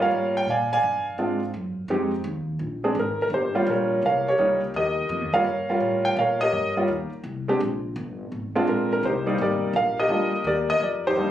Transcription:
0.00 0.10 G2 medium
0.00 0.44 G3 medium
0.00 0.44 A#3 medium
0.00 0.44 C#4 medium
0.00 0.44 F4 medium
0.00 0.45 A#4 medium
0.00 0.45 C#5 medium
0.00 0.34 F5 medium
0.11 0.46 G#2 medium
0.37 0.48 G5 loud
0.46 0.81 A#2 medium
0.46 0.72 F5 medium
0.46 0.71 G#5 medium
0.50 0.72 D5 medium
0.73 1.39 D5 medium
0.73 1.39 F5 medium
0.73 1.04 G#5 loud
0.83 1.17 G2 medium
1.18 1.52 G#2 medium
1.18 1.39 G#3 medium
1.18 1.39 C4 medium
1.18 1.39 D4 medium
1.18 1.39 F4 medium
1.54 1.88 F#2 medium
1.88 2.23 F2 medium
1.88 2.10 G#3 medium
1.88 2.10 C4 medium
1.88 2.10 D#4 medium
1.88 2.11 G4 medium
2.24 2.59 D#2 loud
2.59 2.94 A#1 medium
2.84 2.95 G#3 medium
2.84 2.95 C4 medium
2.84 2.95 D4 medium
2.84 2.95 G#4 medium
2.95 3.29 G#1 medium
2.99 3.21 A#4 medium
3.22 3.27 A#4 medium
3.30 3.52 G1 medium
3.30 3.68 G4 medium
3.34 3.70 C5 medium
3.55 4.01 G3 medium
3.55 4.01 A#3 medium
3.55 4.01 C#4 medium
3.55 4.01 F4 medium
3.55 muted upright bass stroke soft
3.67 4.02 A#1 medium
3.67 4.28 G4 soft
3.67 4.05 A#4 medium
3.67 4.02 C#5 medium
4.02 4.37 C2 medium
4.02 4.28 A#4 medium
4.02 4.26 F5 medium
4.07 4.27 C#5 medium
4.28 4.76 G4 medium
4.28 4.76 A#4 medium
4.28 4.61 C#5 medium
4.38 4.73 C#2 medium
4.38 4.60 G3 medium
4.38 4.60 A#3 medium
4.38 4.60 C#4 medium
4.38 4.60 D#4 medium
4.74 5.09 D#2 medium
4.74 5.43 G4 medium
4.74 5.34 A#4 medium
4.74 5.36 D#5 medium
5.09 5.21 F2 medium
5.21 5.32 D#2 medium
5.33 5.44 C#2 medium
5.33 5.45 G3 medium
5.33 5.45 A#3 medium
5.33 5.45 C#4 medium
5.33 5.45 F4 medium
5.33 5.68 A#4 medium
5.33 6.02 C#5 medium
5.33 6.07 F5 loud
5.44 5.80 G2 medium
5.69 6.15 G3 medium
5.69 6.15 C#4 medium
5.69 6.15 F4 medium
5.69 6.15 A#4 medium
5.80 6.16 A2 medium
6.05 6.10 G5 loud
6.17 6.52 A#2 medium
6.17 6.86 C#5 medium
6.17 6.42 F5 medium
6.21 6.41 A#4 medium
6.41 7.09 G4 medium
6.41 7.09 A#4 medium
6.41 6.74 D#5 loud
6.52 6.87 G2 medium
6.76 6.88 G3 medium
6.76 6.88 A#3 medium
6.76 6.88 C#4 medium
6.76 6.88 F4 medium
6.88 7.10 D#2 medium
7.12 muted upright bass stroke soft
7.24 7.59 C2 medium
7.48 7.59 G#3 medium
7.48 7.60 C4 medium
7.48 7.60 D4 medium
7.48 7.60 G4 medium
7.60 7.95 A#1 medium
7.96 8.30 G1 loud
8.32 8.66 G#1 medium
8.55 9.01 G#3 medium
8.55 9.01 C4 medium
8.55 9.01 D4 medium
8.55 9.01 F4 medium
8.67 9.02 A#1 medium
8.67 8.91 A#4 medium
8.93 9.03 A#4 medium
9.03 9.38 C2 medium
9.03 9.25 D#4 medium
9.03 9.41 G4 medium
9.03 9.41 C5 medium
9.26 9.72 G3 medium
9.26 9.72 A#3 medium
9.26 9.72 D#4 medium
9.26 9.40 D5 medium
9.38 9.73 G#1 medium
9.38 9.98 G4 medium
9.38 9.75 A#4 medium
9.38 9.73 D5 medium
9.73 10.08 A#1 medium
9.73 9.98 A#4 medium
9.73 9.97 F5 medium
10.00 10.46 G4 medium
10.00 10.46 A#4 medium
10.00 10.48 D#5 loud
10.09 10.44 D2 medium
10.09 10.31 G3 medium
10.09 10.30 A#3 medium
10.09 10.31 D4 medium
10.09 10.31 F4 medium
10.44 10.79 D#2 medium
10.44 11.06 G4 medium
10.44 11.14 A#4 medium
10.44 10.68 D5 medium
10.70 10.81 D#5 loud
10.80 11.15 F2 medium
10.80 11.04 D5 medium
11.07 11.17 D#4 medium
11.07 11.31 G4 medium
11.07 11.31 C5 medium
11.16 11.31 D#2 medium
11.16 11.31 G3 medium
11.16 11.31 A#3 medium
11.16 11.31 D4 soft
11.16 11.31 D#4 medium

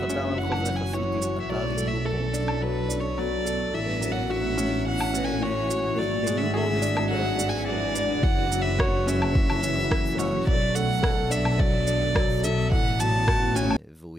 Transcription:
0.00 1.47 F#1 medium
0.00 1.49 F#3 medium
0.00 1.50 F#3 medium
0.00 1.50 C#4 medium
0.00 2.40 E4 medium
0.00 0.11 F#4 medium
0.00 1.22 F#4 medium
0.00 0.15 B4 medium
0.00 0.40 E5 medium
0.09 0.26 C#4 medium
0.09 4.64 A4 medium
0.09 shaker medium
0.38 0.64 E3 medium
0.38 0.78 F#5 loud
0.52 low woodblock medium
0.65 0.92 C#4 medium
0.65 shaker medium
0.76 0.95 G#5 medium
0.94 1.10 E3 medium
0.94 1.40 C#5 medium
1.22 1.49 F#4 medium
1.22 shaker medium
1.41 1.51 E5 medium
1.49 3.71 B1 medium
1.49 3.74 B2 medium
1.49 1.66 F#3 medium
1.49 1.89 D5 medium
1.55 4.64 B3 medium
1.77 2.04 A3 medium
1.77 shaker medium
1.88 2.07 E5 medium
2.05 2.32 A4 medium
2.05 2.64 A4 medium
2.33 2.50 D4 medium
2.33 shaker medium
2.48 low woodblock medium
2.61 2.88 F#3 medium
2.61 3.02 B4 medium
2.89 3.16 D4 medium
2.89 shaker medium
3.00 3.21 C#5 medium
3.18 3.34 F#3 loud
3.18 3.76 D5 loud
3.45 3.72 A4 medium
3.45 shaker medium
3.73 5.95 A1 medium
3.73 3.90 E3 medium
3.73 5.99 A3 medium
3.73 4.13 E5 loud
4.01 4.28 F#3 medium
4.01 6.88 E4 medium
4.01 shaker medium
4.12 9.12 F#4 medium
4.12 4.32 F#5 medium
4.30 4.57 F#4 loud
4.30 4.87 E5 medium
4.37 6.87 E5 medium
4.58 4.74 C#4 loud
4.58 shaker medium
4.86 5.13 E3 medium
4.86 5.26 F#5 loud
5.01 low woodblock medium
5.13 5.41 C#4 medium
5.13 shaker medium
5.25 5.44 G#5 medium
5.42 5.58 E3 loud
5.42 6.00 C#5 loud
5.70 5.97 F#4 medium
5.70 shaker medium
5.98 8.20 G#1 medium
5.98 6.14 F#3 medium
5.98 8.23 G#3 medium
5.98 6.39 D5 loud
6.17 9.12 B4 medium
6.26 6.53 G#3 medium
6.26 8.23 D4 medium
6.26 shaker medium
6.37 6.55 E5 medium
6.54 6.81 G#4 loud
6.54 7.08 E5 medium
6.82 6.98 D4 loud
6.82 shaker medium
6.97 low woodblock medium
7.10 7.37 F#3 medium
7.10 7.51 F#5 loud
7.38 7.65 D4 medium
7.38 shaker medium
7.49 7.67 G#5 medium
7.66 7.93 D4 medium
7.66 8.25 D5 loud
7.95 8.21 D4 loud
7.95 shaker medium
8.23 10.45 F#1 medium
8.23 8.39 E3 medium
8.23 10.47 F#3 medium
8.23 8.64 F#5 loud
8.23 kick loud
8.42 10.47 C#4 loud
8.51 8.78 F#3 medium
8.51 shaker medium
8.62 8.82 E5 loud
8.79 9.05 F#4 loud
8.79 13.62 A4 medium
8.79 9.10 C#5 loud
8.79 kick loud
8.79 cross-stick loud
9.07 9.23 C#4 loud
9.07 10.20 E5 medium
9.07 shaker medium
9.20 11.38 E5 medium
9.20 low woodblock medium
9.35 9.62 E3 medium
9.35 kick loud
9.50 low woodblock medium
9.63 9.90 C#4 medium
9.63 shaker medium
9.91 10.07 E3 loud
9.91 kick loud
9.91 cross-stick loud
10.19 10.46 F#4 medium
10.19 10.47 C#5 medium
10.19 shaker medium
10.47 12.69 B1 medium
10.47 12.72 B2 loud
10.47 10.63 F#3 medium
10.47 10.77 D5 loud
10.47 kick loud
10.61 13.63 B3 medium
10.75 11.02 A3 medium
10.75 11.33 F#5 loud
10.75 shaker medium
11.03 11.30 A4 loud
11.03 kick loud
11.03 cross-stick loud
11.30 11.47 D4 loud
11.30 11.62 E5 medium
11.30 shaker medium
11.45 low woodblock medium
11.58 11.86 F#3 medium
11.58 12.46 D5 loud
11.58 kick loud
11.87 12.14 D4 medium
11.87 shaker medium
12.15 12.31 F#3 loud
12.15 kick loud
12.15 cross-stick loud
12.44 12.70 A4 medium
12.44 12.71 E5 loud
12.44 shaker medium
12.71 13.77 A1 loud
12.71 12.88 E3 medium
12.71 13.77 A3 medium
12.71 13.01 F#5 loud
12.71 kick loud
12.91 13.77 E4 medium
13.00 13.26 F#3 medium
13.00 13.57 A5 loud
13.00 shaker medium
13.28 13.54 F#4 loud
13.28 kick loud
13.28 cross-stick loud
13.56 13.72 C#4 loud
13.56 13.77 G#5 loud
13.56 shaker medium
13.71 low woodblock medium

